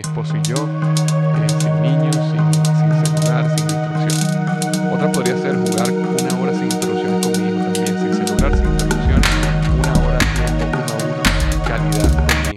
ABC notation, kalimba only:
X:1
M:4/4
L:1/16
Q:"Swing 16ths" 1/4=115
K:Ebm
V:1 name="Kalimba" clef=bass
E, z E, z E z E, z E, z D, z E, z E, z | E z E, z E, z D, z E, z E, z E z E, z | G, z F, z G, z G, z G z G, z G, z F, z | G, z G, z G z G, z G, z F, z G, G A, z |
E z E, z B, z D, z E, z E, z E z E, z | B, z D, z E, z E, z E z E, z B, z D, z |]